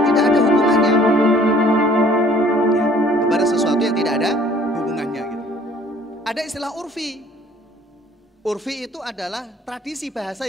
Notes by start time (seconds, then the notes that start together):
Already playing: A3 D4 F4
2.62 A#3 G4
5.93 A3 D4 F4